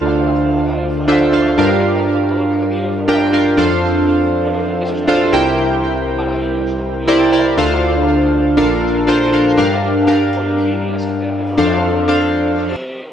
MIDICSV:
0, 0, Header, 1, 2, 480
1, 0, Start_track
1, 0, Tempo, 500000
1, 1517, Time_signature, 4, 2, 24, 8
1, 12252, End_track
2, 0, Start_track
2, 0, Title_t, "Synth keys"
2, 0, Program_c, 0, 88
2, 0, Control_c, 0, 64, 127
2, 0, Note_on_c, 0, 38, 80
2, 0, Note_on_c, 0, 50, 81
2, 0, Note_on_c, 0, 62, 92
2, 0, Note_on_c, 0, 65, 80
2, 0, Note_on_c, 0, 69, 84
2, 0, Note_on_c, 0, 72, 82
2, 0, Note_on_c, 0, 77, 103
2, 413, Note_off_c, 0, 62, 0
2, 413, Note_off_c, 0, 65, 0
2, 415, Note_off_c, 0, 69, 0
2, 416, Note_off_c, 0, 72, 0
2, 418, Note_off_c, 0, 77, 0
2, 1033, Note_on_c, 0, 62, 83
2, 1035, Note_on_c, 0, 65, 76
2, 1038, Note_on_c, 0, 69, 77
2, 1042, Note_on_c, 0, 72, 80
2, 1044, Note_on_c, 0, 76, 91
2, 1241, Note_off_c, 0, 62, 0
2, 1242, Note_off_c, 0, 65, 0
2, 1243, Note_off_c, 0, 69, 0
2, 1245, Note_off_c, 0, 72, 0
2, 1246, Note_off_c, 0, 76, 0
2, 1271, Note_on_c, 0, 62, 78
2, 1274, Note_on_c, 0, 65, 67
2, 1277, Note_on_c, 0, 69, 66
2, 1278, Note_on_c, 0, 72, 70
2, 1282, Note_on_c, 0, 77, 85
2, 1479, Note_off_c, 0, 50, 0
2, 1480, Note_off_c, 0, 38, 0
2, 1480, Note_off_c, 0, 62, 0
2, 1481, Note_off_c, 0, 65, 0
2, 1483, Note_off_c, 0, 69, 0
2, 1483, Note_off_c, 0, 72, 0
2, 1486, Note_off_c, 0, 77, 0
2, 1514, Note_on_c, 0, 62, 94
2, 1517, Note_on_c, 0, 65, 80
2, 1519, Note_on_c, 0, 43, 77
2, 1520, Note_on_c, 0, 67, 84
2, 1522, Note_on_c, 0, 70, 79
2, 1526, Note_on_c, 0, 77, 98
2, 1529, Control_c, 0, 64, 0
2, 1721, Control_c, 0, 64, 127
2, 2332, Note_off_c, 0, 62, 0
2, 2334, Note_off_c, 0, 65, 0
2, 2335, Note_off_c, 0, 67, 0
2, 2336, Note_off_c, 0, 70, 0
2, 2338, Note_off_c, 0, 77, 0
2, 2954, Note_on_c, 0, 62, 88
2, 2956, Note_on_c, 0, 65, 74
2, 2958, Note_on_c, 0, 67, 78
2, 2963, Note_on_c, 0, 70, 82
2, 2963, Note_on_c, 0, 79, 91
2, 3162, Note_off_c, 0, 62, 0
2, 3162, Note_off_c, 0, 65, 0
2, 3163, Note_off_c, 0, 67, 0
2, 3166, Note_off_c, 0, 70, 0
2, 3166, Note_off_c, 0, 79, 0
2, 3192, Note_on_c, 0, 62, 76
2, 3194, Note_on_c, 0, 65, 71
2, 3199, Note_on_c, 0, 67, 69
2, 3202, Note_on_c, 0, 70, 75
2, 3203, Note_on_c, 0, 77, 81
2, 3400, Note_off_c, 0, 43, 0
2, 3400, Note_off_c, 0, 62, 0
2, 3401, Note_off_c, 0, 65, 0
2, 3404, Note_off_c, 0, 67, 0
2, 3406, Note_off_c, 0, 70, 0
2, 3406, Note_off_c, 0, 77, 0
2, 3430, Note_on_c, 0, 62, 96
2, 3435, Note_on_c, 0, 65, 80
2, 3436, Note_on_c, 0, 41, 78
2, 3437, Note_on_c, 0, 69, 84
2, 3442, Note_on_c, 0, 72, 82
2, 3444, Note_on_c, 0, 77, 101
2, 3450, Control_c, 0, 64, 0
2, 3621, Control_c, 0, 64, 127
2, 4250, Note_off_c, 0, 62, 0
2, 4253, Note_off_c, 0, 65, 0
2, 4254, Note_off_c, 0, 69, 0
2, 4256, Note_off_c, 0, 72, 0
2, 4257, Note_off_c, 0, 77, 0
2, 4871, Note_on_c, 0, 62, 82
2, 4875, Note_on_c, 0, 65, 80
2, 4878, Note_on_c, 0, 69, 85
2, 4881, Note_on_c, 0, 72, 85
2, 4884, Note_on_c, 0, 77, 92
2, 5078, Note_off_c, 0, 41, 0
2, 5080, Note_off_c, 0, 62, 0
2, 5082, Note_off_c, 0, 65, 0
2, 5083, Note_off_c, 0, 69, 0
2, 5085, Note_off_c, 0, 72, 0
2, 5086, Note_off_c, 0, 77, 0
2, 5112, Note_on_c, 0, 64, 84
2, 5113, Note_on_c, 0, 67, 79
2, 5116, Note_on_c, 0, 36, 76
2, 5117, Note_on_c, 0, 70, 79
2, 5118, Note_on_c, 0, 48, 74
2, 5119, Note_on_c, 0, 72, 80
2, 5124, Note_on_c, 0, 79, 101
2, 5129, Control_c, 0, 64, 0
2, 5311, Control_c, 0, 64, 127
2, 5931, Note_off_c, 0, 64, 0
2, 5932, Note_off_c, 0, 67, 0
2, 5933, Note_off_c, 0, 70, 0
2, 5935, Note_off_c, 0, 72, 0
2, 5937, Note_off_c, 0, 79, 0
2, 6792, Note_on_c, 0, 64, 90
2, 6794, Note_on_c, 0, 67, 80
2, 6795, Note_on_c, 0, 70, 76
2, 6798, Note_on_c, 0, 72, 84
2, 6801, Note_on_c, 0, 74, 94
2, 6998, Note_off_c, 0, 36, 0
2, 6999, Note_off_c, 0, 48, 0
2, 7000, Note_off_c, 0, 64, 0
2, 7001, Note_off_c, 0, 67, 0
2, 7002, Note_off_c, 0, 70, 0
2, 7003, Note_off_c, 0, 72, 0
2, 7005, Note_off_c, 0, 74, 0
2, 7031, Note_on_c, 0, 64, 82
2, 7032, Note_on_c, 0, 67, 73
2, 7035, Note_on_c, 0, 70, 72
2, 7039, Note_on_c, 0, 72, 68
2, 7040, Note_on_c, 0, 74, 84
2, 7240, Note_off_c, 0, 64, 0
2, 7240, Note_off_c, 0, 67, 0
2, 7242, Note_off_c, 0, 70, 0
2, 7244, Note_off_c, 0, 72, 0
2, 7244, Note_off_c, 0, 74, 0
2, 7271, Note_on_c, 0, 62, 90
2, 7275, Note_on_c, 0, 65, 83
2, 7277, Note_on_c, 0, 38, 79
2, 7278, Note_on_c, 0, 50, 81
2, 7279, Note_on_c, 0, 69, 83
2, 7280, Note_on_c, 0, 72, 83
2, 7282, Note_on_c, 0, 77, 104
2, 7288, Control_c, 0, 64, 0
2, 7480, Control_c, 0, 64, 127
2, 8091, Note_off_c, 0, 62, 0
2, 8093, Note_off_c, 0, 65, 0
2, 8094, Note_off_c, 0, 69, 0
2, 8095, Note_off_c, 0, 72, 0
2, 8096, Note_off_c, 0, 77, 0
2, 8198, Note_off_c, 0, 38, 0
2, 8199, Note_off_c, 0, 50, 0
2, 8227, Note_on_c, 0, 62, 90
2, 8230, Note_on_c, 0, 65, 81
2, 8233, Note_on_c, 0, 34, 76
2, 8233, Note_on_c, 0, 46, 73
2, 8233, Note_on_c, 0, 69, 82
2, 8235, Note_on_c, 0, 70, 83
2, 8237, Note_on_c, 0, 77, 101
2, 8248, Control_c, 0, 64, 0
2, 8406, Control_c, 0, 64, 127
2, 8644, Note_off_c, 0, 62, 0
2, 8645, Note_off_c, 0, 65, 0
2, 8647, Note_off_c, 0, 69, 0
2, 8648, Note_off_c, 0, 70, 0
2, 8649, Note_off_c, 0, 77, 0
2, 8707, Note_on_c, 0, 62, 84
2, 8710, Note_on_c, 0, 65, 82
2, 8714, Note_on_c, 0, 69, 77
2, 8718, Note_on_c, 0, 70, 75
2, 8721, Note_on_c, 0, 72, 95
2, 8918, Note_off_c, 0, 62, 0
2, 8919, Note_off_c, 0, 65, 0
2, 8922, Note_off_c, 0, 69, 0
2, 8923, Note_off_c, 0, 70, 0
2, 8925, Note_off_c, 0, 72, 0
2, 8953, Note_on_c, 0, 62, 75
2, 8954, Note_on_c, 0, 65, 70
2, 8956, Note_on_c, 0, 69, 69
2, 8961, Note_on_c, 0, 70, 67
2, 8962, Note_on_c, 0, 77, 83
2, 9157, Note_off_c, 0, 34, 0
2, 9157, Note_off_c, 0, 46, 0
2, 9161, Note_off_c, 0, 62, 0
2, 9162, Note_off_c, 0, 65, 0
2, 9162, Note_off_c, 0, 69, 0
2, 9165, Note_off_c, 0, 70, 0
2, 9165, Note_off_c, 0, 77, 0
2, 9191, Note_on_c, 0, 62, 89
2, 9194, Note_on_c, 0, 67, 78
2, 9196, Note_on_c, 0, 43, 76
2, 9199, Note_on_c, 0, 70, 77
2, 9203, Note_on_c, 0, 77, 96
2, 9210, Control_c, 0, 64, 0
2, 9386, Control_c, 0, 64, 127
2, 9605, Note_off_c, 0, 62, 0
2, 9607, Note_off_c, 0, 67, 0
2, 9609, Note_off_c, 0, 70, 0
2, 9612, Note_off_c, 0, 77, 0
2, 9668, Note_on_c, 0, 62, 84
2, 9674, Note_on_c, 0, 67, 73
2, 9674, Note_on_c, 0, 70, 74
2, 9679, Note_on_c, 0, 77, 88
2, 10489, Note_off_c, 0, 62, 0
2, 10492, Note_off_c, 0, 67, 0
2, 10493, Note_off_c, 0, 70, 0
2, 10495, Note_off_c, 0, 77, 0
2, 11078, Note_off_c, 0, 43, 0
2, 11112, Note_on_c, 0, 62, 88
2, 11116, Note_on_c, 0, 69, 80
2, 11118, Note_on_c, 0, 72, 81
2, 11119, Note_on_c, 0, 41, 75
2, 11124, Note_on_c, 0, 77, 95
2, 11128, Control_c, 0, 64, 0
2, 11283, Control_c, 0, 64, 127
2, 11526, Note_off_c, 0, 62, 0
2, 11528, Note_off_c, 0, 69, 0
2, 11529, Note_off_c, 0, 72, 0
2, 11532, Note_off_c, 0, 77, 0
2, 11594, Note_on_c, 0, 62, 82
2, 11598, Note_on_c, 0, 69, 72
2, 11602, Note_on_c, 0, 72, 76
2, 11606, Note_on_c, 0, 77, 93
2, 12252, Note_off_c, 0, 41, 0
2, 12252, Note_off_c, 0, 62, 0
2, 12252, Note_off_c, 0, 69, 0
2, 12252, Note_off_c, 0, 72, 0
2, 12252, Note_off_c, 0, 77, 0
2, 12252, End_track
0, 0, End_of_file